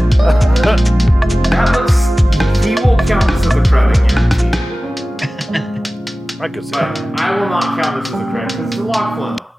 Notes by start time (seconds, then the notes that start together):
Already playing: A#1 G#3 A#3 F4 C5
0.12 kick, closed hi-hat
0.19 G#3 D#5
0.41 C4, kick, cabasa
0.56 closed hi-hat
0.64 cross-stick
0.78 closed hi-hat
0.85 cabasa
1.00 closed hi-hat
1.08 F1, kick
1.22 low woodblock
1.30 cabasa
1.44 closed hi-hat, low woodblock
1.51 F4, cross-stick
1.66 closed hi-hat
1.74 cabasa, low woodblock
1.88 kick, closed hi-hat
2.18 G1, kick, cabasa
2.33 closed hi-hat
2.40 A#4, cross-stick
2.55 closed hi-hat
2.62 cabasa
2.77 closed hi-hat, low woodblock
2.84 F1, kick
2.99 low woodblock
3.07 cabasa
3.21 kick, closed hi-hat, low woodblock
3.28 cross-stick
3.43 closed hi-hat
3.50 A#1, cabasa, low woodblock
3.65 kick, closed hi-hat
3.72 G4
3.92 C2 A#4, kick, closed hi-hat, cabasa
4.04 C5
4.09 closed hi-hat
4.17 A#1, cross-stick
4.31 kick, cross-stick, closed hi-hat
4.38 F4, cabasa
4.53 cross-stick, closed hi-hat
4.57 A#3 C#4 F4 G#4
4.70 A#4
4.83 C#4
4.97 closed hi-hat
5.19 closed hi-hat
5.41 closed hi-hat
5.48 G#3
5.85 closed hi-hat
6.07 closed hi-hat
6.29 closed hi-hat
6.73 closed hi-hat
6.81 D#3
6.95 closed hi-hat
7.18 closed hi-hat
7.62 closed hi-hat
7.83 closed hi-hat
8.05 closed hi-hat
8.13 G3 D#4 C5
8.33 A#3
8.45 C4
8.49 closed hi-hat
8.72 closed hi-hat
8.94 closed hi-hat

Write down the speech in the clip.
That looks. He will count this as a cred. I guarantee it. I could see But I will not count this as a cred because it's a lock flume.